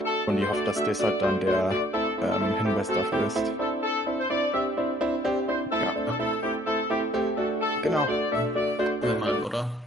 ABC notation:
X:1
M:4/4
L:1/16
Q:1/4=127
K:Dmix
V:1 name="Horn section"
A2 z c d2 e z d2 c z c z d z | A2 z A A2 G z A2 G z3 A z | A2 z c d2 e z6 z c z | A2 z A A2 G z A2 G z3 A z |
A2 z c d2 e z d2 c z c z d z |]
V:2 name="Grand piano"
[A,DF]2 [A,DF] z [A,DF] z [A,DF] z [A,DF] z [A,DF] z [A,DF] z [A,DF] z | [A,CE] z [A,CE] z [A,CE] z [A,CE] z [A,CF] z [A,CE] z [A,CE] z [CDE]2- | [CDE]2 [CDE] z [CDE] z [CDG] z [CDE] z [CDE] z [CDG] z [CDE] z | [A,CE] z [A,CD] z [A,CE] z [A,CE] z [A,CE] z [A,CE] z [A,CG] z [A,DF]2- |
[A,DF]2 [A,DF] z [A,DF] z [A,DA] z [A,DF] z [A,DF] z [A,DF] z [A,DF] z |]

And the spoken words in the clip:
Und ich hoffe, dass das halt dann der ähm, Hinweis dafür ist. Ja. Genau. Ja. Gucken wir mal, oder?